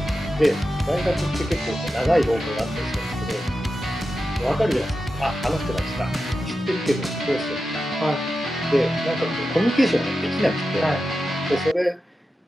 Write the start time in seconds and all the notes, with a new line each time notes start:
Already playing: E4 E5
0.08 G1 G2 D3 G3, kick, open hi-hat
0.26 G1 G2 D3
0.37 F#4 F#5
0.44 G2 D3 G3, snare, open hi-hat
0.62 G1 G2 D3 G4 G5, kick
0.80 G1 G2 D3, kick, open hi-hat
0.97 G1 G2 D3 G3 E4 E5
1.15 G1 G2 D3 D4 D5, snare
1.33 C#2 G2 D3, snare
1.51 D2 D3 A3 D4, kick, splash, crash
1.69 D3 A3 E4 E5
1.87 D2 D3 A3 D4, snare, open hi-hat
2.05 D2 D3 A3 F#4 F#5, kick
2.23 D2 D3 A3 F#4 F#5, kick, open hi-hat
2.40 D3 A3 D4 D5
2.59 A#1 D3 A3, snare, open hi-hat
2.76 B1 B2 F#3 B3 D#4 D#5
2.93 B1 B2 F#3 B3, kick, open hi-hat
3.11 B1 B2 F#3 F#4 F#5
3.29 B2 F#3 B3, snare, open hi-hat
3.47 B1 B2 F#3 B4 B5, kick
3.65 B1 B2 F#3 B4 B5, kick, open hi-hat
3.82 B1 B2 F#3 B3 F#4 F#5
4.00 F#1 B2 F#3, snare, open hi-hat
4.17 G1 G2 D3 G3 G4 G5
4.35 G1 G2 D3 G3, kick, open hi-hat
4.53 G2 D3 D4 D5
4.71 G1 G2 D3 G3, snare, open hi-hat
4.89 G1 G2 D3 F#4 F#5, kick
5.07 G1 G2 D3 F#4 F#5, kick, open hi-hat
5.17 C#5
5.25 G2 D3 G3 D4 D5
5.42 G1 G2 D3, snare, open hi-hat
5.60 A#1 G2 D3 D4 D5
5.78 B1 B2 F#3 B3 D#4 D#5, kick, open hi-hat
5.96 B1 B2 F#3
6.14 B2 F#3 B3, snare, open hi-hat
6.32 B1 B2 F#3, kick
6.50 B2 F#3
6.67 B2 F#3 B3
6.85 B2 F#3, snare
7.03 B2 F#3 E4 E5, snare
7.20 D3 A3 D4
7.39 D4 D5
7.56 D3 A3 D4 E4 E5
7.73 D3 A3 D4 F#4 F#5
7.91 D3 A3 D4 E4 E5
8.10 D4 D5
8.27 D3 A3 D4 D5
8.43 E2 B2 E3 F#4 F#5
8.62 E2 B2 E3 E4 E5
8.97 E2 B2 E3
9.15 E2 B2 E3 C#4 C#5
9.33 E2 B2 E3
9.52 B3 B4
9.68 E2 B2 E3
9.86 E2 B2 E3 D#4 D#5
10.04 F#2 C#3 F#3
10.24 C#4 C#5
10.39 F#2 C#3 F#3 D#4 D#5
10.57 F#2 C#3 F#3 E4 E5
10.74 F#2 C#3 F#3 D#4 D#5
10.93 C#4 C#5
11.10 F#2 C#3 F#3 C#4 C#5
11.28 F#2 C#3 F#3 E4 E5
11.46 F#2 C#3 F#3 F#4 F#5